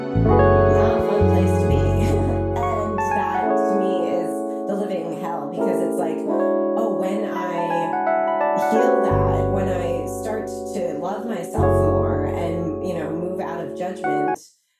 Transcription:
Already playing: analog synth pad C#3 A3 B3 F#5, tine electric piano A3 C#4 F#4 G4 B4
0.15 fingered electric bass A1
0.25 fingered electric bass F#1, analog synth pad E3 G#4, tine electric piano A3 E4 F#4
0.31 tine electric piano G#4 B4
0.39 tine electric piano C#5
0.99 muted fingered electric bass stroke
1.21 fingered electric bass F#2
1.69 fingered electric bass F#1
2.63 tine electric piano C#6
2.98 tine electric piano A5
3.11 tine electric piano G#5
3.35 tine electric piano F#5
3.43 tine electric piano A3 C#4 E4
3.49 tine electric piano G#4 C#5
5.57 tine electric piano A3 C#4 E4 G4
5.61 tine electric piano A#4
6.26 tine electric piano G#3 D4 E4
6.31 tine electric piano F#4 C5
6.40 tine electric piano C#5
7.36 tine electric piano B5
7.58 tine electric piano A5
7.70 tine electric piano G#5
7.93 tine electric piano F#5
8.07 tine electric piano E5 F#5
8.28 tine electric piano B5
8.41 tine electric piano D5 A5
8.62 tine electric piano F#5
8.72 tine electric piano A3 C#4 F#4 C#5
8.77 tine electric piano G4 B4
9.11 fingered electric bass G1
11.55 fingered electric bass F#1, tine electric piano A3 E4 F#4
11.61 tine electric piano G#4 C#5
14.04 tine electric piano F#4 F#5
14.28 tine electric piano G#5

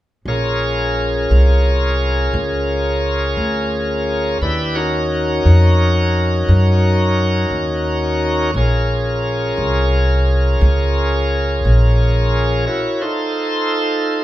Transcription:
0.26 upright bass A#1, tonewheel organ C#4 F4 G#4 A#4
1.31 upright bass C2
2.34 upright bass C#2
3.37 upright bass D2
4.41 upright bass D#2, tonewheel organ D4 E4 G4 B4
4.75 tonewheel organ C#4 D#4 F#4 A#4
5.45 upright bass F2
6.49 upright bass F#2
7.51 upright bass D#2
8.54 upright bass A#1, tonewheel organ C#4 F4 G#4 A#4
9.57 upright bass C2
10.61 upright bass C#2
11.65 upright bass A#1
12.67 tonewheel organ E4 F#4 A#4 C#5
13.01 tonewheel organ D#4 F4 A4 C5

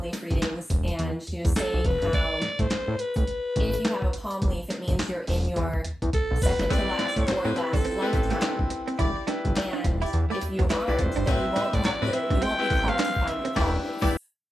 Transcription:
0.13 snare, closed hi-hat
0.31 analog synth bass G1, kick, closed hi-hat
0.42 snare, clap, closed hi-hat
0.70 analog synth bass E1, kick, closed hi-hat
0.88 closed hi-hat
0.99 analog synth bass E2, closed hi-hat
1.27 analog synth bass E2, closed hi-hat
1.45 analog synth bass E2, kick, closed hi-hat
1.56 alto saxophone A4, snare, clap, closed hi-hat
1.74 analog synth bass B1
1.84 analog synth bass F1, alto saxophone B4, kick, closed hi-hat
2.02 analog synth bass G1, closed hi-hat
2.13 analog synth bass A1, alto saxophone D5, kick, closed hi-hat
2.42 analog synth bass A2, snare, closed hi-hat
2.59 analog synth bass A2, alto saxophone C5, kick, closed hi-hat
2.70 analog synth bass A2, snare, clap, closed hi-hat
2.88 analog synth bass A2
2.99 alto saxophone B4, closed hi-hat
3.16 analog synth bass A1, alto saxophone B4, kick, closed hi-hat
3.27 closed hi-hat
3.56 analog synth bass A1, kick, closed hi-hat
3.74 closed hi-hat
3.85 snare, clap, closed hi-hat
4.02 kick
4.13 closed hi-hat
4.31 closed hi-hat
4.42 analog synth bass E1, kick, closed hi-hat
4.70 snare, closed hi-hat
4.88 analog synth bass G1, kick, closed hi-hat
4.99 snare, clap, closed hi-hat
5.27 analog synth bass E1, open hi-hat
5.45 closed hi-hat
5.56 analog synth bass E2, kick, closed hi-hat
5.73 kick
5.84 analog synth bass E2, closed hi-hat
6.02 analog synth bass E2, kick, closed hi-hat
6.13 alto saxophone A4, kick, closed hi-hat
6.31 analog synth bass B1
6.42 analog synth bass F1, alto saxophone B4, kick, open hi-hat
6.59 analog synth bass G1, snare, closed hi-hat
6.70 analog synth bass A1, clean electric guitar A3, horn section C4 G4 B4, grand piano C4 E4 G4 B4, alto saxophone D5, kick, closed hi-hat
6.88 muted clean electric guitar stroke
6.99 analog synth bass A2, horn section C4 G4 B4, clean electric guitar C4, snare, closed hi-hat
7.16 analog synth bass A2, alto saxophone C5, kick, closed hi-hat
7.28 analog synth bass A2, snare, clap, closed hi-hat
7.45 analog synth bass A2, horn section C4 G4 B4, clean electric guitar C4
7.56 grand piano C4 E4 G4 B4, alto saxophone B4, muted clean electric guitar stroke, closed hi-hat
7.73 analog synth bass A1, clean electric guitar D4, alto saxophone A4, kick, closed hi-hat
7.85 clean electric guitar C4, closed hi-hat
8.02 horn section C4 G4 B4, grand piano C4 E4 G4 B4
8.13 analog synth bass A1, muted clean electric guitar stroke, kick, closed hi-hat
8.30 clean electric guitar A3, grand piano C4 E4 G4 B4, closed hi-hat
8.42 clean electric guitar D4, snare, clap, closed hi-hat
8.59 kick
8.70 muted clean electric guitar stroke, closed hi-hat
8.88 clean electric guitar C4, closed hi-hat
8.99 analog synth bass E1, horn section E4 G4 D5, clean electric guitar E4, kick, closed hi-hat
9.16 muted clean electric guitar stroke
9.27 clean electric guitar D4, grand piano D4 E4 G4 B4, snare, closed hi-hat
9.45 analog synth bass G1, kick, closed hi-hat
9.56 snare, clap, closed hi-hat
9.73 clean electric guitar D4
9.84 analog synth bass E1, muted clean electric guitar stroke, kick, closed hi-hat
10.02 horn section E4 G4 D5, clean electric guitar E4, closed hi-hat
10.13 analog synth bass E2, closed hi-hat
10.30 clean electric guitar A3, horn section E4 G4 D5
10.41 analog synth bass E2, muted clean electric guitar stroke, closed hi-hat
10.59 analog synth bass E2, clean electric guitar B3, kick, closed hi-hat
10.70 clean electric guitar E4, alto saxophone B4, snare, clap, closed hi-hat
10.87 analog synth bass B1, grand piano D4 E4 G4 B4, horn section E4 G4 D5, muted clean electric guitar stroke
10.99 analog synth bass F1, alto saxophone C5, kick, closed hi-hat
11.16 analog synth bass G1, clean electric guitar D4, closed hi-hat
11.27 analog synth bass A1, clean electric guitar A3, grand piano C4 E4 G4 B4, horn section C4 G4 B4, alto saxophone E5, kick, closed hi-hat
11.45 muted clean electric guitar stroke
11.56 analog synth bass A2, horn section C4 G4 B4, clean electric guitar C4, snare, closed hi-hat
11.73 analog synth bass A2, alto saxophone D5, kick, closed hi-hat
11.85 analog synth bass A2, alto saxophone D5, snare, clap, closed hi-hat
12.01 analog synth bass A2, horn section C4 G4 B4, clean electric guitar C4
12.13 grand piano C4 E4 G4 B4, alto saxophone E5, muted clean electric guitar stroke, closed hi-hat
12.30 analog synth bass A1, clean electric guitar D4, kick, closed hi-hat
12.42 clean electric guitar C4, alto saxophone G5, closed hi-hat
12.59 horn section C4 G4 B4, grand piano C4 E4 G4 B4
12.70 analog synth bass A1, muted clean electric guitar stroke, kick, closed hi-hat
12.87 grand piano E3 C4 G4 B4, clean electric guitar A3, alto saxophone F5, closed hi-hat
12.99 clean electric guitar D4, snare, clap, closed hi-hat
13.16 kick
13.27 alto saxophone E5, muted clean electric guitar stroke, closed hi-hat
13.45 clean electric guitar C4, closed hi-hat
13.56 analog synth bass E1, grand piano D4 E4 G4 B4, horn section E4 G4 D5, kick, snare, crash
14.02 analog synth bass E1, grand piano D4 E4 G4 B4, horn section E4 G4 D5, kick, snare

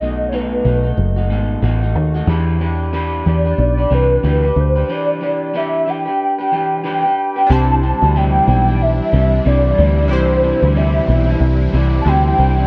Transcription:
Already playing: picked electric bass B1, soft synth lead D#5
0.00 clean electric guitar B2 A3 D#4 F#4
0.29 clean electric guitar B2, soft synth lead C#5
0.33 clean electric guitar A3 D#4 F#4, soft synth lead B4
0.64 picked electric bass B1, clean electric guitar B2 A3 D#4 F#4
0.83 clean electric guitar A3 D#4 F#4
0.97 picked electric bass F#1
1.16 clean electric guitar A3 D#4 F#4
1.29 picked electric bass G#1, clean electric guitar B2 A3 D#4 F#4
1.62 picked electric bass A1, clean electric guitar B2 A3 D#4 F#4
1.82 clean electric guitar A3 D#4 F#4
1.95 picked electric bass D#2
2.14 clean electric guitar A3 D#4 F#4
2.27 picked electric bass E2, clean electric guitar E3 D4 G4 B4
2.59 clean electric guitar E3 D4 G4 B4
2.93 clean electric guitar E3 D4 G4 B4
3.25 picked electric bass E2, clean electric guitar E3 D4 G4 B4, soft synth lead D5
3.44 clean electric guitar D4 G4 B4
3.58 picked electric bass B1, soft synth lead D5
3.77 clean electric guitar D4 G4 B4
3.90 picked electric bass C2, clean electric guitar E3 D4 G4 B4, soft synth lead B4
4.23 picked electric bass D2, clean electric guitar E3 D4 G4 B4
4.43 clean electric guitar D4 G4 B4
4.56 picked electric bass D2, soft synth lead C5
4.76 clean electric guitar D4 G4 B4
4.89 clean electric guitar E3 D4 G4 B4, soft synth lead D5
5.21 clean electric guitar E3 D4 G4 B4
5.54 clean electric guitar E3 D4 G4 B4, soft synth lead E5
5.86 clean electric guitar E3 D4 G4 B4, soft synth lead G5
6.06 clean electric guitar D4 G4 B4
6.39 clean electric guitar D4 G4 B4
6.51 clean electric guitar E3 D4 G4 B4
6.84 clean electric guitar E3 D4 G4 B4, soft synth lead G5
7.04 clean electric guitar D4 G4 B4
7.36 clean electric guitar D4 G4 B4
7.47 picked electric bass C2, clean electric guitar C3 G3 D4, synth keys D4 E4 G4
7.51 string machine E3 G3 C4 D4, clean electric guitar E4, synth keys C5, soft synth lead A5
7.82 clean electric guitar C3 G3 D4 E4, soft synth lead A5
8.02 picked electric bass D2, clean electric guitar G3 D4 E4
8.15 clean electric guitar C3 G3 D4 E4, soft synth lead G5
8.48 picked electric bass B1, clean electric guitar C3 G3 D4 E4
8.67 clean electric guitar G3 D4 E4
8.82 soft synth lead E5
9.12 picked electric bass C2, clean electric guitar C3 G3 D4 E4
9.45 picked electric bass C2, clean electric guitar C3 G3 D4 E4, soft synth lead D5
9.78 picked electric bass D2, clean electric guitar C3 G3 D4 E4
9.97 clean electric guitar G3 D4 E4
10.08 picked electric bass C2, clean electric guitar C3 G3 D4 E4, synth keys D4 E4 G4, soft synth lead C5
10.12 string machine E4, synth keys C5
10.42 clean electric guitar C3 G3 D4 E4
10.62 picked electric bass D2, clean electric guitar G3 D4 E4
10.75 clean electric guitar C3 G3 D4 E4, soft synth lead E5
11.08 picked electric bass B1, clean electric guitar C3 G3 D4 E4
11.27 clean electric guitar G3 D4 E4
11.40 picked electric bass C2
11.72 picked electric bass C2, clean electric guitar C3 G3 D4 E4
12.01 synth keys D4, soft synth lead A5
12.06 picked electric bass D2, clean electric guitar C3 G3 D4 E4, synth keys E4 G4 C5, soft synth lead G5
12.38 picked electric bass C2, clean electric guitar C3 G3 D4 E4
12.58 clean electric guitar G3 D4 E4

